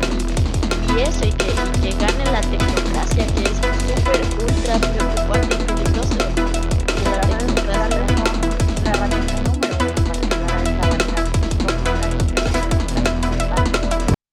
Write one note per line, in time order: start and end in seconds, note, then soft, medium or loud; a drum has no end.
0.00 0.36 E1 loud
0.00 14.14 B3 medium
0.00 14.14 E4 medium
0.00 4.46 E5 medium
0.00 snare loud
0.00 closed hi-hat medium
0.11 snare soft
0.19 closed hi-hat medium
0.28 snare soft
0.28 closed hi-hat soft
0.36 1.73 E1 loud
0.36 kick loud
0.36 closed hi-hat medium
0.36 closed hi-hat loud
0.46 snare soft
0.54 kick medium
0.54 closed hi-hat medium
0.63 snare medium
0.71 snare loud
0.71 closed hi-hat medium
0.71 closed hi-hat loud
0.81 snare medium
0.88 0.96 B3 loud
0.88 0.96 E4 medium
0.88 0.96 B4 loud
0.88 snare soft
0.88 closed hi-hat medium
0.97 snare soft
1.05 closed hi-hat medium
1.14 closed hi-hat soft
1.23 kick loud
1.23 closed hi-hat medium
1.31 closed hi-hat soft
1.40 snare loud
1.40 closed hi-hat medium
1.43 snare medium
1.43 closed hi-hat medium
1.48 kick medium
1.48 snare soft
1.48 snare medium
1.48 closed hi-hat medium
1.53 snare medium
1.53 closed hi-hat medium
1.56 1.61 B3 medium
1.56 1.61 E4 medium
1.56 1.61 B4 medium
1.56 snare loud
1.56 closed hi-hat medium
1.66 closed hi-hat soft
1.74 3.10 E1 loud
1.74 kick loud
1.74 closed hi-hat medium
1.83 snare soft
1.91 closed hi-hat medium
2.00 snare medium
2.08 snare loud
2.08 closed hi-hat loud
2.17 snare soft
2.26 2.30 B3 medium
2.26 2.30 E4 medium
2.26 2.30 B4 medium
2.26 closed hi-hat medium
2.34 snare soft
2.42 closed hi-hat medium
2.60 2.64 B3 medium
2.60 2.64 E4 medium
2.60 2.64 B4 loud
2.60 kick loud
2.60 snare loud
2.60 closed hi-hat medium
2.68 snare loud
2.68 snare medium
2.68 closed hi-hat medium
2.68 closed hi-hat soft
2.76 snare loud
2.76 closed hi-hat medium
2.76 closed hi-hat loud
2.85 snare loud
2.85 snare soft
2.85 closed hi-hat medium
2.94 snare loud
2.94 closed hi-hat medium
3.03 snare soft
3.03 closed hi-hat soft
3.10 3.96 F#1 loud
3.10 kick loud
3.10 closed hi-hat medium
3.10 closed hi-hat loud
3.19 snare loud
3.19 snare soft
3.19 closed hi-hat medium
3.28 kick medium
3.28 snare soft
3.28 closed hi-hat medium
3.37 snare medium
3.37 closed hi-hat medium
3.45 snare loud
3.45 closed hi-hat medium
3.45 closed hi-hat loud
3.54 snare medium
3.63 3.70 B3 loud
3.63 3.70 E4 medium
3.63 3.70 B4 loud
3.63 snare soft
3.63 closed hi-hat medium
3.72 snare medium
3.80 closed hi-hat medium
3.88 snare medium
3.88 closed hi-hat soft
3.97 4.47 E1 loud
3.97 kick loud
3.97 snare loud
3.97 closed hi-hat medium
4.05 4.98 B3 medium
4.05 4.98 E4 medium
4.05 4.98 B4 medium
4.05 snare soft
4.05 closed hi-hat soft
4.14 snare loud
4.14 closed hi-hat loud
4.14 closed hi-hat medium
4.22 kick medium
4.22 snare soft
4.22 snare loud
4.22 closed hi-hat medium
4.31 snare soft
4.31 closed hi-hat medium
4.40 closed hi-hat soft
4.40 closed hi-hat medium
4.48 5.84 E1 loud
4.48 4.55 E4 medium
4.48 9.95 B4 medium
4.48 kick loud
4.48 closed hi-hat medium
4.48 closed hi-hat loud
4.48 crash medium
4.57 snare soft
4.66 closed hi-hat medium
4.74 snare medium
4.83 4.93 E5 medium
4.83 snare loud
4.83 closed hi-hat loud
4.83 closed hi-hat medium
4.92 snare soft
5.00 5.04 B3 medium
5.00 5.04 E4 medium
5.00 5.11 E4 medium
5.00 5.04 B4 medium
5.00 closed hi-hat medium
5.08 snare soft
5.17 5.33 E5 medium
5.17 closed hi-hat medium
5.17 closed hi-hat loud
5.34 5.39 B3 medium
5.34 5.39 E4 medium
5.34 5.39 B4 loud
5.34 kick loud
5.34 closed hi-hat medium
5.43 snare medium
5.43 closed hi-hat soft
5.51 5.62 E5 medium
5.51 snare loud
5.51 closed hi-hat medium
5.60 snare medium
5.68 5.79 E4 loud
5.68 closed hi-hat medium
5.77 snare soft
5.77 closed hi-hat soft
5.86 7.21 E1 loud
5.86 5.92 E4 medium
5.86 kick loud
5.86 closed hi-hat medium
5.94 snare soft
6.03 kick medium
6.03 closed hi-hat medium
6.11 snare medium
6.20 6.30 E5 medium
6.20 snare loud
6.20 closed hi-hat loud
6.20 closed hi-hat medium
6.28 snare medium
6.37 6.44 B3 medium
6.37 6.48 E4 medium
6.37 6.44 E4 medium
6.37 6.44 B4 loud
6.37 snare soft
6.37 closed hi-hat medium
6.46 snare medium
6.54 6.70 E5 medium
6.54 closed hi-hat medium
6.63 closed hi-hat soft
6.71 kick loud
6.71 closed hi-hat medium
6.80 closed hi-hat soft
6.88 6.99 E5 medium
6.88 snare medium
6.88 snare loud
6.88 closed hi-hat loud
6.88 closed hi-hat medium
6.91 snare medium
6.91 closed hi-hat medium
6.97 kick medium
6.97 snare medium
6.97 snare soft
6.97 closed hi-hat medium
7.01 snare medium
7.01 closed hi-hat medium
7.05 7.10 B3 medium
7.05 7.16 E4 loud
7.05 7.10 E4 medium
7.05 7.10 B4 loud
7.05 snare loud
7.05 closed hi-hat medium
7.14 closed hi-hat soft
7.23 8.58 E1 loud
7.23 7.29 E4 medium
7.23 kick loud
7.23 closed hi-hat medium
7.23 closed hi-hat loud
7.31 snare soft
7.40 closed hi-hat medium
7.48 snare medium
7.57 7.68 E5 medium
7.57 snare loud
7.57 closed hi-hat loud
7.57 closed hi-hat medium
7.65 snare soft
7.74 7.79 B3 medium
7.74 7.79 E4 medium
7.74 7.85 E4 medium
7.74 7.79 B4 medium
7.74 closed hi-hat medium
7.82 snare soft
7.91 8.07 E5 medium
7.91 closed hi-hat medium
8.08 8.13 B3 medium
8.08 8.13 E4 medium
8.08 8.13 B4 loud
8.08 kick loud
8.08 closed hi-hat medium
8.17 snare medium
8.17 closed hi-hat soft
8.26 8.36 E5 medium
8.26 snare loud
8.26 closed hi-hat medium
8.34 snare medium
8.42 8.53 E4 loud
8.42 closed hi-hat medium
8.50 snare soft
8.50 closed hi-hat soft
8.60 9.44 E1 loud
8.60 8.66 E4 medium
8.60 kick loud
8.60 closed hi-hat medium
8.68 snare soft
8.76 kick medium
8.76 closed hi-hat medium
8.86 snare medium
8.94 9.05 E5 medium
8.94 snare loud
8.94 closed hi-hat medium
9.03 snare medium
9.11 9.18 B3 medium
9.11 9.18 E4 medium
9.11 9.22 E4 medium
9.11 9.18 B4 loud
9.11 snare soft
9.11 closed hi-hat medium
9.20 snare soft
9.28 9.44 E5 medium
9.28 closed hi-hat medium
9.37 closed hi-hat soft
9.45 kick loud
9.45 closed hi-hat medium
9.54 closed hi-hat soft
9.63 9.69 E5 medium
9.63 snare loud
9.63 closed hi-hat medium
9.71 kick medium
9.71 snare soft
9.80 9.96 E2 loud
9.80 9.84 B3 medium
9.80 9.84 E4 medium
9.80 9.84 B4 loud
9.80 9.90 B4 medium
9.80 closed hi-hat medium
9.88 closed hi-hat soft
9.96 11.33 E1 loud
9.96 10.03 E4 medium
9.96 14.14 D5 medium
9.96 kick loud
9.96 closed hi-hat medium
10.06 snare soft
10.14 closed hi-hat medium
10.23 snare medium
10.31 10.47 E4 loud
10.31 snare loud
10.31 closed hi-hat medium
10.40 snare soft
10.48 10.53 B3 medium
10.48 10.59 E4 medium
10.48 10.53 E4 medium
10.48 10.53 B4 medium
10.48 closed hi-hat medium
10.57 snare soft
10.66 10.82 E5 medium
10.66 closed hi-hat medium
10.83 10.87 B3 medium
10.83 10.87 E4 medium
10.83 10.87 B4 loud
10.83 kick loud
10.83 closed hi-hat medium
10.91 snare medium
10.91 closed hi-hat soft
11.00 11.10 E5 medium
11.00 snare loud
11.00 closed hi-hat medium
11.00 closed hi-hat loud
11.08 snare soft
11.17 11.28 E4 loud
11.17 closed hi-hat medium
11.25 snare soft
11.25 closed hi-hat soft
11.34 12.70 E1 loud
11.34 11.40 E4 medium
11.34 kick loud
11.34 closed hi-hat medium
11.43 snare soft
11.51 kick medium
11.51 closed hi-hat medium
11.60 snare medium
11.68 11.84 E4 loud
11.68 snare loud
11.68 closed hi-hat loud
11.68 closed hi-hat medium
11.76 snare medium
11.85 11.93 B3 medium
11.85 11.93 E4 medium
11.85 11.96 E4 medium
11.85 11.93 B4 loud
11.85 snare soft
11.85 closed hi-hat medium
11.94 snare soft
12.03 12.19 E5 medium
12.03 closed hi-hat medium
12.11 closed hi-hat soft
12.20 kick loud
12.20 closed hi-hat medium
12.28 closed hi-hat soft
12.37 12.48 E5 medium
12.37 snare medium
12.37 snare loud
12.37 closed hi-hat medium
12.41 snare loud
12.41 closed hi-hat medium
12.45 kick medium
12.45 snare soft
12.45 snare medium
12.45 closed hi-hat medium
12.50 snare loud
12.50 closed hi-hat medium
12.54 12.59 B3 medium
12.54 12.59 E4 medium
12.54 12.65 E4 loud
12.54 12.59 B4 loud
12.54 snare loud
12.54 closed hi-hat medium
12.63 closed hi-hat soft
12.71 14.07 E1 loud
12.71 12.78 E4 medium
12.71 kick loud
12.71 closed hi-hat medium
12.80 snare soft
12.88 closed hi-hat medium
12.97 snare medium
13.04 13.22 E4 loud
13.04 snare loud
13.04 closed hi-hat medium
13.04 closed hi-hat loud
13.14 snare soft
13.23 13.27 B3 medium
13.23 13.33 E4 medium
13.23 13.27 E4 medium
13.23 13.27 B4 medium
13.23 closed hi-hat medium
13.31 snare soft
13.40 13.56 E5 medium
13.40 closed hi-hat medium
13.40 closed hi-hat loud
13.56 13.61 B3 medium
13.56 13.61 E4 medium
13.56 13.61 B4 loud
13.56 kick loud
13.56 closed hi-hat medium
13.66 snare medium
13.66 closed hi-hat soft
13.74 13.85 E5 medium
13.74 snare loud
13.74 closed hi-hat medium
13.74 closed hi-hat loud
13.83 snare soft
13.91 14.02 E4 loud
13.91 closed hi-hat medium
14.00 snare soft
14.00 closed hi-hat soft
14.08 14.14 F#1 loud
14.08 14.14 E4 medium
14.08 kick loud
14.08 closed hi-hat medium
14.08 closed hi-hat loud